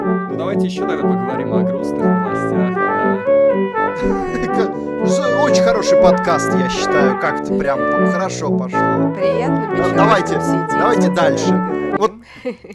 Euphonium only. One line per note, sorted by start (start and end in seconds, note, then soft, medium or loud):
0.04 0.14 F#3 medium
0.53 0.63 F#3 soft
1.02 1.12 F#3 medium
1.52 1.62 F#3 medium
2.02 2.12 F#3 medium
2.53 2.63 F#3 medium
3.03 3.13 G3 medium
3.53 3.62 G3 medium
4.02 4.12 G3 medium
4.51 4.61 G3 medium
5.02 5.12 F#3 medium
5.50 5.60 F#3 medium
6.01 6.11 F#3 medium
6.50 6.60 F#3 medium
6.98 7.09 G3 medium
7.48 7.59 G3 medium
7.97 8.08 F#3 medium
8.46 8.57 F#3 soft
8.97 9.07 E3 medium
9.45 9.56 E3 medium
9.95 10.05 E3 medium
10.46 10.56 E3 medium
10.96 11.06 F#3 medium
11.44 11.54 F#3 medium